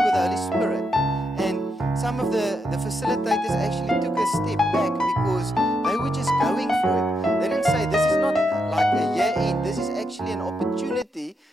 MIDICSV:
0, 0, Header, 1, 2, 480
1, 0, Start_track
1, 0, Key_signature, 3, "minor"
1, 0, Tempo, 419580
1, 126, Time_signature, 4, 2, 24, 8
1, 12607, End_track
2, 0, Start_track
2, 0, Title_t, "Grand piano"
2, 0, Program_c, 0, 0
2, 0, Note_on_c, 0, 78, 103
2, 145, Note_on_c, 0, 42, 66
2, 412, Note_off_c, 0, 78, 0
2, 554, Note_off_c, 0, 42, 0
2, 591, Note_on_c, 0, 76, 85
2, 619, Note_on_c, 0, 57, 45
2, 620, Note_on_c, 0, 54, 53
2, 621, Note_on_c, 0, 64, 61
2, 950, Note_off_c, 0, 54, 0
2, 950, Note_off_c, 0, 57, 0
2, 951, Note_off_c, 0, 64, 0
2, 1063, Note_on_c, 0, 81, 95
2, 1093, Note_on_c, 0, 37, 64
2, 1096, Note_off_c, 0, 76, 0
2, 1509, Note_off_c, 0, 37, 0
2, 1580, Note_on_c, 0, 54, 50
2, 1582, Note_on_c, 0, 57, 46
2, 1590, Note_on_c, 0, 64, 53
2, 1912, Note_off_c, 0, 54, 0
2, 1913, Note_off_c, 0, 57, 0
2, 1917, Note_off_c, 0, 64, 0
2, 2057, Note_on_c, 0, 37, 68
2, 2472, Note_off_c, 0, 37, 0
2, 2530, Note_on_c, 0, 54, 49
2, 2536, Note_on_c, 0, 57, 46
2, 2545, Note_on_c, 0, 64, 58
2, 2867, Note_off_c, 0, 54, 0
2, 2870, Note_off_c, 0, 57, 0
2, 2875, Note_off_c, 0, 64, 0
2, 3028, Note_on_c, 0, 37, 61
2, 3439, Note_off_c, 0, 37, 0
2, 3467, Note_off_c, 0, 81, 0
2, 3484, Note_on_c, 0, 81, 77
2, 3507, Note_on_c, 0, 54, 45
2, 3507, Note_on_c, 0, 57, 42
2, 3514, Note_on_c, 0, 64, 53
2, 3557, Note_off_c, 0, 81, 0
2, 3787, Note_on_c, 0, 80, 84
2, 3836, Note_off_c, 0, 54, 0
2, 3836, Note_off_c, 0, 57, 0
2, 3840, Note_off_c, 0, 64, 0
2, 3984, Note_on_c, 0, 37, 56
2, 3990, Note_on_c, 0, 53, 60
2, 4396, Note_off_c, 0, 80, 0
2, 4397, Note_off_c, 0, 37, 0
2, 4400, Note_off_c, 0, 53, 0
2, 4450, Note_on_c, 0, 77, 89
2, 4463, Note_on_c, 0, 53, 48
2, 4465, Note_on_c, 0, 59, 42
2, 4470, Note_on_c, 0, 61, 43
2, 4474, Note_on_c, 0, 64, 53
2, 4522, Note_off_c, 0, 77, 0
2, 4770, Note_on_c, 0, 83, 88
2, 4795, Note_off_c, 0, 53, 0
2, 4795, Note_off_c, 0, 59, 0
2, 4798, Note_off_c, 0, 61, 0
2, 4800, Note_off_c, 0, 64, 0
2, 4960, Note_on_c, 0, 32, 62
2, 5219, Note_off_c, 0, 83, 0
2, 5254, Note_on_c, 0, 80, 92
2, 5365, Note_off_c, 0, 32, 0
2, 5406, Note_on_c, 0, 53, 45
2, 5410, Note_on_c, 0, 61, 48
2, 5414, Note_on_c, 0, 59, 39
2, 5417, Note_on_c, 0, 64, 52
2, 5420, Note_off_c, 0, 80, 0
2, 5422, Note_on_c, 0, 85, 77
2, 5721, Note_on_c, 0, 83, 101
2, 5746, Note_off_c, 0, 53, 0
2, 5747, Note_off_c, 0, 85, 0
2, 5748, Note_off_c, 0, 61, 0
2, 5750, Note_off_c, 0, 59, 0
2, 5751, Note_off_c, 0, 64, 0
2, 5902, Note_on_c, 0, 35, 62
2, 6315, Note_off_c, 0, 35, 0
2, 6367, Note_on_c, 0, 81, 92
2, 6370, Note_on_c, 0, 57, 51
2, 6370, Note_on_c, 0, 59, 41
2, 6383, Note_on_c, 0, 62, 53
2, 6388, Note_off_c, 0, 83, 0
2, 6687, Note_on_c, 0, 86, 90
2, 6700, Note_off_c, 0, 81, 0
2, 6707, Note_off_c, 0, 57, 0
2, 6707, Note_off_c, 0, 59, 0
2, 6714, Note_off_c, 0, 62, 0
2, 6855, Note_on_c, 0, 30, 64
2, 7176, Note_on_c, 0, 83, 95
2, 7185, Note_off_c, 0, 86, 0
2, 7271, Note_off_c, 0, 30, 0
2, 7322, Note_on_c, 0, 80, 75
2, 7325, Note_off_c, 0, 83, 0
2, 7338, Note_on_c, 0, 57, 47
2, 7346, Note_on_c, 0, 59, 41
2, 7353, Note_on_c, 0, 62, 55
2, 7657, Note_off_c, 0, 80, 0
2, 7659, Note_on_c, 0, 78, 90
2, 7671, Note_off_c, 0, 57, 0
2, 7675, Note_off_c, 0, 59, 0
2, 7678, Note_off_c, 0, 62, 0
2, 7818, Note_on_c, 0, 54, 66
2, 7821, Note_on_c, 0, 42, 68
2, 8102, Note_off_c, 0, 78, 0
2, 8232, Note_off_c, 0, 54, 0
2, 8234, Note_off_c, 0, 42, 0
2, 8282, Note_on_c, 0, 76, 90
2, 8299, Note_on_c, 0, 54, 50
2, 8299, Note_on_c, 0, 57, 44
2, 8311, Note_on_c, 0, 64, 57
2, 8593, Note_on_c, 0, 73, 74
2, 8616, Note_off_c, 0, 76, 0
2, 8631, Note_off_c, 0, 54, 0
2, 8631, Note_off_c, 0, 57, 0
2, 8637, Note_off_c, 0, 64, 0
2, 8754, Note_on_c, 0, 77, 91
2, 8768, Note_off_c, 0, 73, 0
2, 8783, Note_on_c, 0, 39, 65
2, 9083, Note_on_c, 0, 75, 102
2, 9092, Note_off_c, 0, 77, 0
2, 9195, Note_off_c, 0, 39, 0
2, 9261, Note_on_c, 0, 55, 47
2, 9261, Note_on_c, 0, 61, 43
2, 9272, Note_on_c, 0, 63, 52
2, 9558, Note_on_c, 0, 76, 103
2, 9581, Note_off_c, 0, 75, 0
2, 9591, Note_off_c, 0, 55, 0
2, 9592, Note_off_c, 0, 61, 0
2, 9597, Note_off_c, 0, 63, 0
2, 9741, Note_on_c, 0, 44, 56
2, 10043, Note_on_c, 0, 78, 103
2, 10059, Note_off_c, 0, 76, 0
2, 10153, Note_off_c, 0, 44, 0
2, 10204, Note_on_c, 0, 56, 52
2, 10211, Note_on_c, 0, 59, 45
2, 10211, Note_on_c, 0, 66, 59
2, 10492, Note_off_c, 0, 78, 0
2, 10515, Note_on_c, 0, 77, 86
2, 10542, Note_off_c, 0, 56, 0
2, 10546, Note_off_c, 0, 59, 0
2, 10546, Note_off_c, 0, 66, 0
2, 10701, Note_on_c, 0, 53, 63
2, 10706, Note_on_c, 0, 37, 60
2, 11112, Note_off_c, 0, 53, 0
2, 11115, Note_off_c, 0, 37, 0
2, 11169, Note_on_c, 0, 59, 45
2, 11180, Note_on_c, 0, 61, 42
2, 11183, Note_on_c, 0, 65, 53
2, 11436, Note_off_c, 0, 77, 0
2, 11504, Note_off_c, 0, 59, 0
2, 11510, Note_off_c, 0, 61, 0
2, 11512, Note_off_c, 0, 65, 0
2, 11659, Note_on_c, 0, 42, 61
2, 12071, Note_off_c, 0, 42, 0
2, 12125, Note_on_c, 0, 54, 49
2, 12128, Note_on_c, 0, 57, 44
2, 12140, Note_on_c, 0, 64, 56
2, 12462, Note_off_c, 0, 54, 0
2, 12463, Note_off_c, 0, 57, 0
2, 12469, Note_off_c, 0, 64, 0
2, 12475, Note_on_c, 0, 71, 65
2, 12607, Note_off_c, 0, 71, 0
2, 12607, End_track
0, 0, End_of_file